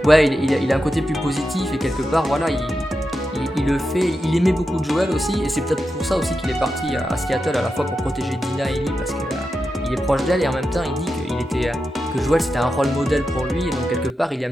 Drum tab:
CC |----------------|x---------------|----------------|----------------|
HH |x-x-x-x-x-x-x-x-|xxxxxxxxxxxxxxxx|xxxxxxxxxxxxxxxx|xxxxxxxxxxxxxxxx|
SD |----o-------o---|----o-------o---|----o-------o---|----o-------o---|
BD |o-----o-o-------|o-----o-o-o-----|o-------o-----o-|o-----o-o-o-----|

CC |----------------|----------------|----------------|----------------|
HH |xxxxxxxxxxxxxxox|xxxxxxxxxxxxxxxx|xxxxxxxxxxxxxxxx|xxxxxxxxxxxxxxxx|
SD |----o-------o---|----o-------o---|----o-------o---|----o-------o---|
BD |o-------o-----o-|o-----o-o-o-----|o-------o-----o-|o-----o-o-o-----|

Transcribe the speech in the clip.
Ouais, il, il, a, un côté plus positif et quelque part, voilà, il, il, le fait. Il aimait beaucoup Joel aussi et c'est peut-être pour ça aussi qu'il est parti à, Seattle à la fois pour protéger Dina et Ellie parce qu'il euh, est proche d'elle et en même temps il dit qu'il était euh, que Joel c'était un rôle modèle pour lui et donc quelque part il est un